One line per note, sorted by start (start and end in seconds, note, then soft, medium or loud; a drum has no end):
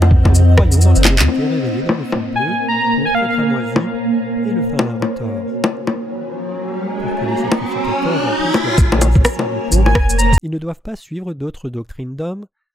0.00 0.94 F2 loud
0.00 1.28 C4 medium
0.00 5.03 C5 medium
0.00 2.39 D#5 medium
0.00 1.28 F#5 medium
0.00 low bongo medium
0.11 kick loud
0.25 kick medium
0.25 low bongo soft
0.35 shaker medium
0.58 kick loud
0.58 cross-stick loud
0.72 shaker medium
0.81 shaker medium
0.96 1.21 F#1 loud
0.96 shaker soft
1.05 clap medium
1.05 low bongo medium
1.05 shaker soft
1.19 1.27 D#2 loud
1.19 clap loud
1.28 5.87 A#3 medium
1.28 low bongo soft
1.42 6.23 A#4 medium
1.89 low bongo medium
2.12 low bongo soft
2.21 10.38 C#5 medium
2.36 2.42 G#5 medium
2.46 2.54 G#5 medium
2.68 2.93 A#5 medium
3.05 3.13 G#5 medium
3.15 3.24 F5 medium
3.28 3.35 F5 medium
3.76 low bongo medium
4.79 low bongo medium
5.02 8.78 F#4 medium
5.02 riser medium
5.02 low bongo soft
5.17 10.30 G#5 medium
5.64 low bongo medium
5.75 10.13 A#5 medium
5.87 low bongo soft
7.52 low bongo medium
8.54 low bongo medium
8.78 9.24 A#1 loud
8.78 10.38 A#3 medium
8.78 kick loud
8.78 shaker medium
8.92 10.38 A#4 medium
8.92 low bongo medium
9.01 low bongo medium
9.01 shaker medium
9.15 kick loud
9.25 cross-stick loud
9.25 shaker medium
9.39 10.38 C5 medium
9.39 low bongo soft
9.72 9.94 G#1 medium
9.72 shaker medium
9.86 9.92 G#5 medium
9.86 low bongo soft
9.95 10.38 F1 medium
9.95 10.04 G#5 medium
9.95 kick loud
9.95 cross-stick loud
10.10 shaker medium
10.18 10.38 A#5 medium
10.18 shaker medium
10.33 kick medium
10.33 shaker soft